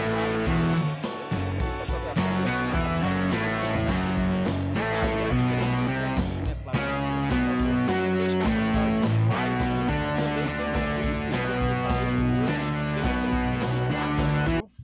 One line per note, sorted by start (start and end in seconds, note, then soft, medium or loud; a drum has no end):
0.00 0.43 A1 loud
0.00 0.46 A2 medium
0.00 0.46 A3 loud
0.00 0.37 F#4 medium
0.00 0.37 A4 medium
0.00 0.38 B4 medium
0.05 tambourine soft
0.18 ride medium
0.18 tambourine medium
0.33 tambourine soft
0.46 0.73 E1 loud
0.46 0.74 E2 medium
0.46 0.75 E3 loud
0.46 0.93 F#4 medium
0.46 0.94 A4 medium
0.46 0.94 C#5 medium
0.46 kick loud
0.46 ride loud
0.61 tambourine medium
0.74 muted distorted electric guitar stroke medium
0.74 muted picked electric bass stroke soft
0.74 ride medium
0.74 tambourine medium
0.89 tambourine soft
1.02 1.50 F#4 medium
1.02 1.50 A4 medium
1.02 1.51 C#5 medium
1.02 snare loud
1.02 ride loud
1.02 tambourine medium
1.32 1.59 F#1 medium
1.32 1.55 F#2 medium
1.32 ride medium
1.32 tambourine medium
1.46 tambourine soft
1.60 1.84 F#4 loud
1.60 1.84 A4 loud
1.60 1.84 C#5 loud
1.60 kick loud
1.60 ride loud
1.60 tambourine soft
1.88 2.12 F#4 medium
1.88 2.12 A4 medium
1.88 2.12 B4 medium
1.88 kick loud
1.88 ride medium
1.88 tambourine soft
2.03 tambourine soft
2.16 2.44 F#1 loud
2.16 2.44 F#2 medium
2.16 2.45 F#3 medium
2.16 2.64 F#4 medium
2.16 2.63 A4 medium
2.16 2.64 C#5 medium
2.16 snare loud
2.16 ride loud
2.16 tambourine medium
2.32 tambourine soft
2.45 2.73 B1 medium
2.45 2.73 B2 medium
2.45 2.73 B3 loud
2.45 ride medium
2.45 tambourine medium
2.59 tambourine soft
2.73 3.01 E2 medium
2.73 3.02 E3 medium
2.73 3.02 E4 loud
2.73 3.20 F#4 medium
2.73 3.20 A4 medium
2.73 3.20 E5 medium
2.73 kick loud
2.73 ride loud
2.73 tambourine soft
2.87 tambourine medium
3.02 3.30 F#1 medium
3.02 3.30 F#2 medium
3.02 3.31 F#3 loud
3.02 ride medium
3.02 tambourine medium
3.16 tambourine soft
3.30 3.85 A1 medium
3.30 3.88 A2 medium
3.30 3.88 A3 loud
3.30 3.77 F#4 medium
3.30 3.77 A4 medium
3.30 3.77 C#5 medium
3.30 snare loud
3.30 ride medium
3.30 tambourine medium
3.45 tambourine soft
3.59 snare medium
3.59 tambourine medium
3.74 floor tom medium
3.74 tambourine soft
3.88 4.42 F#1 loud
3.88 4.45 F#2 medium
3.88 4.45 F#3 medium
3.88 kick loud
3.88 snare loud
3.88 crash loud
3.88 tambourine medium
3.88 crash medium
4.17 kick medium
4.17 tambourine medium
4.45 4.73 F#1 medium
4.45 4.69 F#2 medium
4.45 snare loud
4.45 tambourine loud
4.45 crash medium
4.74 5.28 A1 medium
4.74 5.31 A2 medium
4.74 5.31 A3 loud
4.74 tambourine medium
5.02 kick loud
5.02 snare loud
5.02 crash medium
5.31 5.85 B1 medium
5.31 5.87 B2 loud
5.31 5.88 B3 loud
5.31 kick medium
5.59 snare loud
5.59 tambourine loud
5.59 crash medium
5.87 6.15 C2 medium
5.87 6.16 C3 medium
5.87 6.16 C4 loud
5.87 tambourine medium
6.17 6.44 F#1 medium
6.17 6.40 F#2 medium
6.17 kick loud
6.17 snare loud
6.17 tambourine medium
6.17 crash medium
6.45 kick medium
6.45 tambourine medium
6.74 7.28 C#2 loud
6.74 7.30 C#3 medium
6.74 7.31 C#4 loud
6.74 snare loud
6.74 tambourine medium
6.74 crash medium
7.03 tambourine medium
7.30 7.85 B1 loud
7.30 7.87 B2 medium
7.30 7.88 B3 loud
7.30 kick loud
7.30 snare loud
7.30 crash medium
7.59 kick medium
7.59 tambourine soft
7.88 8.42 F#2 medium
7.88 8.43 F#3 medium
7.88 8.45 F#4 loud
7.88 snare loud
7.88 tambourine loud
7.88 crash medium
8.17 tambourine medium
8.44 8.99 A1 loud
8.44 9.01 A2 medium
8.44 9.02 A3 loud
8.44 kick loud
8.44 snare loud
8.44 tambourine medium
8.44 crash medium
8.74 kick medium
8.74 tambourine medium
9.02 9.30 A1 medium
9.02 9.26 A2 medium
9.02 snare loud
9.02 tambourine loud
9.02 crash medium
9.31 9.86 B1 medium
9.31 9.88 B2 medium
9.31 9.89 B3 loud
9.59 kick loud
9.59 snare loud
9.59 crash medium
9.89 10.43 D2 loud
9.89 10.45 D3 medium
9.89 10.46 D4 loud
9.89 kick medium
10.17 snare loud
10.17 tambourine loud
10.17 crash medium
10.46 10.74 D2 loud
10.46 10.74 D3 medium
10.46 10.75 D4 loud
10.46 tambourine medium
10.75 11.29 D2 loud
10.75 11.32 D3 medium
10.75 11.32 D4 loud
10.75 kick loud
10.75 snare loud
10.75 tambourine medium
10.75 crash medium
11.04 kick loud
11.04 tambourine medium
11.32 12.44 B1 medium
11.32 12.46 B2 medium
11.32 12.47 B3 loud
11.32 snare loud
11.32 tambourine loud
11.32 crash medium
11.61 kick medium
11.61 tambourine medium
11.89 kick loud
11.89 snare loud
11.89 tambourine soft
11.89 crash medium
12.18 kick medium
12.18 tambourine soft
12.46 13.01 D2 medium
12.46 13.03 D3 loud
12.46 13.04 D4 loud
12.46 snare loud
12.46 tambourine medium
12.46 crash medium
12.76 tambourine medium
13.01 13.60 B2 medium
13.01 13.61 B3 medium
13.01 13.49 F#4 medium
13.01 13.50 B4 medium
13.01 13.50 F#5 loud
13.01 kick loud
13.01 tambourine medium
13.01 crash medium
13.05 13.58 B1 medium
13.05 snare loud
13.33 kick loud
13.33 tambourine medium
13.60 13.89 B1 medium
13.60 13.85 B2 medium
13.60 14.07 F#4 medium
13.60 14.07 B4 medium
13.60 14.08 F#5 loud
13.60 snare loud
13.60 tambourine medium
13.60 crash medium
13.90 14.44 D2 medium
13.90 14.46 D3 medium
13.90 14.47 D4 loud
13.90 tambourine medium
14.18 14.60 F#4 medium
14.18 14.60 B4 medium
14.18 14.60 E5 medium
14.18 kick loud
14.18 snare loud
14.18 crash medium
14.47 14.60 E2 medium
14.47 14.60 E3 loud
14.47 14.60 E4 loud
14.47 kick medium
14.47 tambourine soft